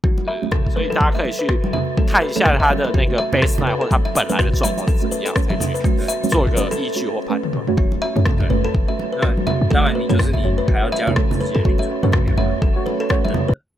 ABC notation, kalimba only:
X:1
M:4/4
L:1/16
Q:"Swing 16ths" 1/4=124
K:F#m
V:1 name="Kalimba"
F z e z A z B A z e z B F z e z | A z B A z e z B F z e z A z B A | z e z B F z e z A z B A z e z B | F z e z A z B A z8 |
F z e z A z B A z e z B F z e z | A z B A z e z B F z e z A z B A | z e z B F z e z A z B A z e z B |]